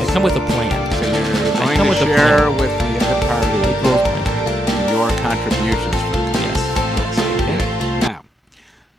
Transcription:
Already playing: synth keys D4 F4 A4, string machine A4 D5 F5 D6
0.07 picked electric bass D2, twelve-string acoustic guitar D3 F3 A3 D4, clean electric guitar A4, kick, closed hi-hat
0.28 twelve-string acoustic guitar F3 A3 D4, clean electric guitar A#4, kick, closed hi-hat
0.49 twelve-string acoustic guitar D3 F3 A3 D4, clean electric guitar A4, snare, closed hi-hat
0.70 picked electric bass C2, twelve-string acoustic guitar F3 A3 D4, clean electric guitar A#3 G4, kick, closed hi-hat
0.90 picked electric bass D2, twelve-string acoustic guitar D3 F3 A3 D4, clean electric guitar F4, kick, snare
1.02 snare
1.12 picked electric bass D2, twelve-string acoustic guitar F3 A3 D4, clean electric guitar C4 A4, snare
1.23 snare
1.33 twelve-string acoustic guitar D3 F3 A3 D4, snare
1.44 snare
1.53 twelve-string acoustic guitar F3 A3 D4, clean electric guitar C4 A4, snare
1.65 snare
1.74 picked electric bass G1, twelve-string acoustic guitar G2 D3 G3 A#3 D4 A4, string machine G4 A#4 A5 D6, kick, crash
1.95 twelve-string acoustic guitar G3 A#3 D4 A4, clean electric guitar A#4, ride
2.16 picked electric bass A#1, twelve-string acoustic guitar G2 D3 G3 A#3 D4 A4, clean electric guitar G4 C5, snare, ride
2.37 picked electric bass A1, twelve-string acoustic guitar G3 A#3 D4 A4, clean electric guitar A#4, kick, ride
2.58 picked electric bass G1, twelve-string acoustic guitar G3 A#3 D4 A4, kick, ride
2.78 picked electric bass C2, twelve-string acoustic guitar G3 A#3 D4 A4, clean electric guitar A3 F4, kick, ride
3.00 picked electric bass A#1, twelve-string acoustic guitar G2 D3 G3 A#3 D4 A4, clean electric guitar G4, snare, ride
3.21 picked electric bass D2, twelve-string acoustic guitar G3 A#3 D4 A4, clean electric guitar C4, kick, open hi-hat, ride
3.42 picked electric bass G1, twelve-string acoustic guitar G2 D3 G3 A#3 D4 A4, kick, hi-hat pedal, ride
3.63 twelve-string acoustic guitar G3 A#3 D4 A4, clean electric guitar A#4, kick, ride
3.84 picked electric bass A#1, twelve-string acoustic guitar G2 D3 G3 A#3 D4 A4, clean electric guitar G4 C5, snare, ride
4.05 picked electric bass G1, twelve-string acoustic guitar G3 A#3 D4 A4, clean electric guitar A#4, kick, ride
4.25 picked electric bass A1, twelve-string acoustic guitar G3 A#3 D4 A4, kick, ride
4.46 picked electric bass C2, twelve-string acoustic guitar G3 A#3 D4 A4, clean electric guitar A3 F4, ride
4.67 twelve-string acoustic guitar G2 D3 G3 A#3 D4 A4, clean electric guitar G4, snare, ride
4.88 twelve-string acoustic guitar G3 A#3 D4 A4, clean electric guitar A#4, open hi-hat, ride
5.09 picked electric bass A1, twelve-string acoustic guitar A2 F3 A3 C4 F4 A4, string machine A4 C5 F5 C6, kick, ride
5.29 twelve-string acoustic guitar A3 C4 F4 A4, clean electric guitar D4 A#4, ride
5.50 picked electric bass C2, twelve-string acoustic guitar A2 F3 A3 C4 F4 A4, clean electric guitar C5, snare, ride
5.71 picked electric bass A#1, twelve-string acoustic guitar A3 C4 F4 A4, clean electric guitar D4 A#4, kick, ride
5.92 picked electric bass A1, twelve-string acoustic guitar A3 C4 F4 A4, kick, ride
6.13 picked electric bass C2, twelve-string acoustic guitar A3 C4 F4 A4, kick, ride
6.34 picked electric bass A1, twelve-string acoustic guitar A2 F3 A3 C4 F4 A4, clean electric guitar G4, snare, ride
6.55 picked electric bass C2, twelve-string acoustic guitar A3 C4 F4 A4, kick, open hi-hat, ride
6.75 picked electric bass A1, twelve-string acoustic guitar A2 F3 A3 C4 F4 A4, kick, hi-hat pedal, ride
6.96 twelve-string acoustic guitar A3 C4 F4 A4, kick, ride
7.17 picked electric bass C2, twelve-string acoustic guitar A2 F3 A3 C4 F4 A4, snare, ride
7.39 picked electric bass G1, twelve-string acoustic guitar A3 C4 F4 A4, clean electric guitar A#3 G4, kick, ride
7.59 picked electric bass A1, twelve-string acoustic guitar A3 C4 F4 A4, kick, ride
7.80 picked electric bass C2, twelve-string acoustic guitar A3 C4 F4 A4, ride
8.01 twelve-string acoustic guitar A2 F3 A3 C4 F4 A4, clean electric guitar G4, snare, ride

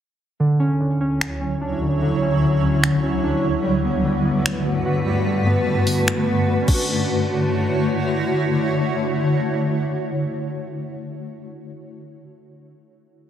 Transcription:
0.39 ambient pad D2 D3 F#3 E4 C#5, synth keys D3
0.60 synth keys C#4
0.80 synth keys D3
1.01 synth keys C#4
1.21 finger snap
1.41 synth keys C#4
1.61 synth keys D4
1.81 synth keys D3
2.02 synth keys D3
2.22 synth keys C#4
2.43 synth keys D3
2.62 synth keys C#4
2.84 finger snap
3.03 synth keys C#4
3.23 synth keys D4
3.44 synth keys D3
3.64 ambient pad G2 A3 F#4 B4, synth keys G3
3.84 synth keys B3
4.05 synth keys G3
4.25 synth keys B3
4.46 finger snap
4.66 synth keys B3
4.86 synth keys F#4
5.06 synth keys G3
5.26 synth keys G3
5.46 synth keys B3
5.67 synth keys G3
5.87 synth keys B3, open hi-hat
6.08 finger snap
6.27 synth keys B3
6.48 synth keys F#4
6.62 synth keys C#4
6.68 ambient pad D3 A3 E4 F#4 C#5, synth keys D4, kick, crash
6.74 synth keys F#4

